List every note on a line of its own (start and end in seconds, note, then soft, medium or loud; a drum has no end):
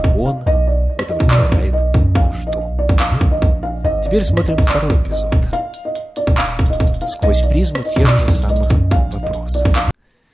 0.00 0.23 D#5 medium
0.04 0.24 D#1 loud
0.04 kick loud
0.25 0.44 F5 medium
0.46 0.87 B1 loud
0.46 0.65 D#5 loud
0.67 1.07 D5 medium
0.99 cross-stick medium
1.09 1.28 D#5 medium
1.20 1.43 B2 loud
1.20 kick loud
1.31 1.70 D5 medium
1.31 clap loud
1.41 1.51 A#1 loud
1.52 1.93 B1 loud
1.52 kick loud
1.73 2.13 D#5 medium
1.94 2.14 F#2 loud
1.94 kick loud
2.15 2.70 A#1 loud
2.15 2.45 F5 medium
2.15 kick loud
2.47 2.56 D#5 medium
2.68 2.88 B1 loud
2.79 2.97 D5 medium
2.89 3.12 A#1 loud
2.89 kick medium
3.00 3.29 F5 medium
3.00 clap loud
3.10 3.20 D3 loud
3.21 3.41 A#1 loud
3.21 kick loud
3.31 3.61 D#5 medium
3.42 3.83 A#1 loud
3.42 kick loud
3.63 3.82 F5 medium
3.84 4.28 G#1 loud
3.84 4.03 D#5 loud
4.05 4.45 D5 medium
4.27 4.44 G#2 loud
4.37 cross-stick medium
4.42 4.57 G#1 loud
4.48 4.66 D#5 medium
4.58 4.89 G#1 loud
4.58 kick medium
4.69 5.09 D5 medium
4.69 clap loud
4.90 5.31 G#1 loud
4.90 kick loud
5.11 5.51 D#5 medium
5.32 5.53 D#1 loud
5.32 kick loud
5.53 5.83 F5 loud
5.53 closed hi-hat medium
5.74 closed hi-hat medium
5.85 5.94 D#5 medium
5.95 closed hi-hat medium
6.16 6.35 D5 medium
6.16 closed hi-hat medium
6.27 6.58 D#1 loud
6.27 kick medium
6.38 6.68 F5 medium
6.38 clap loud
6.38 closed hi-hat medium
6.59 6.79 D#1 loud
6.59 kick loud
6.59 closed hi-hat medium
6.66 7.00 D#5 medium
6.66 closed hi-hat medium
6.73 closed hi-hat medium
6.80 7.00 D#1 loud
6.80 kick loud
6.80 closed hi-hat medium
6.87 closed hi-hat medium
6.94 closed hi-hat soft
7.01 7.20 F5 medium
7.01 closed hi-hat medium
7.22 7.63 B1 loud
7.22 7.41 D#5 loud
7.22 closed hi-hat medium
7.43 7.83 D5 medium
7.43 closed hi-hat medium
7.64 closed hi-hat medium
7.75 cross-stick medium
7.85 8.04 D#5 medium
7.85 open hi-hat medium
7.96 8.19 B2 loud
7.96 kick loud
8.07 8.47 D5 medium
8.07 clap loud
8.07 closed hi-hat medium
8.17 8.27 A#1 loud
8.28 8.69 B1 loud
8.28 kick loud
8.28 closed hi-hat medium
8.35 closed hi-hat medium
8.42 closed hi-hat medium
8.49 8.89 D#5 medium
8.49 closed hi-hat medium
8.56 closed hi-hat medium
8.63 closed hi-hat soft
8.70 8.91 F#2 loud
8.70 kick medium
8.70 closed hi-hat medium
8.91 9.46 A#1 loud
8.91 9.21 F5 medium
8.91 kick loud
8.91 closed hi-hat medium
9.12 closed hi-hat medium
9.23 9.32 D#5 medium
9.33 closed hi-hat medium
9.44 9.64 B1 loud
9.54 9.73 D5 medium
9.54 closed hi-hat medium
9.65 9.88 A#1 loud
9.65 kick medium
9.76 9.91 F5 medium
9.76 clap loud
9.76 closed hi-hat medium
9.86 9.91 D3 loud